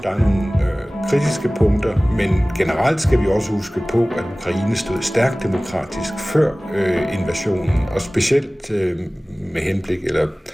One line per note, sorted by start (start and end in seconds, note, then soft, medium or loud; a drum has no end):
0.15 0.68 G3 loud
0.15 0.69 A3 medium
0.15 0.69 C#4 medium
0.15 0.69 E4 loud
0.15 kick loud
0.15 shaker medium
0.53 kick loud
0.53 closed hi-hat medium
0.88 1.89 G3 loud
0.88 1.89 A3 medium
0.88 1.89 C#4 medium
0.88 1.90 E4 loud
0.88 closed hi-hat medium
0.88 shaker medium
1.25 snare loud
1.25 clap medium
1.25 closed hi-hat medium
1.61 kick medium
1.61 shaker medium
1.96 2.80 F3 loud
1.96 2.81 A3 medium
1.96 2.81 D4 medium
1.96 2.81 F4 loud
1.96 kick loud
1.96 closed hi-hat medium
2.31 kick medium
2.31 shaker medium
2.68 snare loud
2.68 clap medium
2.68 closed hi-hat medium
3.03 3.55 F3 loud
3.03 3.55 A3 medium
3.03 3.55 D4 medium
3.03 3.56 F4 loud
3.03 kick loud
3.03 shaker medium
3.39 closed hi-hat medium
3.72 4.45 F3 loud
3.72 4.44 A3 medium
3.72 4.46 D4 medium
3.72 4.46 F4 loud
3.72 closed hi-hat soft
3.72 shaker soft
4.10 snare loud
4.10 clap medium
4.10 closed hi-hat medium
4.44 4.79 G3 loud
4.44 4.79 A3 medium
4.44 4.79 C#4 medium
4.44 4.80 E4 loud
4.44 shaker soft
4.82 5.66 G3 loud
4.82 5.66 A3 medium
4.82 5.67 C#4 medium
4.82 5.67 E4 loud
4.82 closed hi-hat loud
5.18 closed hi-hat medium
5.18 shaker medium
5.54 snare loud
5.54 clap medium
5.54 closed hi-hat medium
5.86 6.39 G3 loud
5.86 6.40 A3 medium
5.86 6.40 C#4 medium
5.86 6.40 E4 loud
5.86 shaker medium
6.25 closed hi-hat medium
6.59 7.60 G3 loud
6.59 7.61 A3 medium
6.59 7.61 C#4 medium
6.59 7.61 E4 loud
6.59 closed hi-hat medium
6.59 shaker medium
6.96 snare loud
6.96 clap medium
6.96 closed hi-hat medium
7.33 shaker medium
7.67 7.95 F3 medium
7.67 7.95 A3 medium
7.67 7.96 D4 medium
7.67 7.96 F4 loud
7.67 kick loud
7.67 snare loud